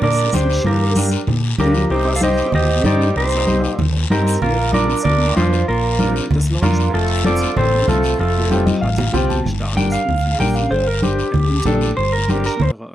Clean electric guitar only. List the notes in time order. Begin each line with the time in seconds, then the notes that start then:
0.03 A#4 D5
0.34 G4 C5
0.66 G4 A#4
1.60 G4 A#4
1.91 G4 C5
2.16 F5
2.23 C5 D#5
2.55 C5 D#5
2.86 G4 D5
3.17 G4 C5
4.12 G4 A#4
4.42 F4 A#4
4.74 A#4 D5
5.04 A#4 D5
5.37 F4 C5
5.68 F4 A#4
6.63 F4 A#4
6.94 F4 A4
7.25 A4 D5
7.57 A4 C5
7.88 F4 A4
8.20 F4 A4
9.77 G5
9.92 F5
10.40 G5
10.55 F5
10.71 C5
10.87 A#4
11.03 G4
11.97 C5
12.12 A#4
12.29 G4
12.46 A#4
12.62 C5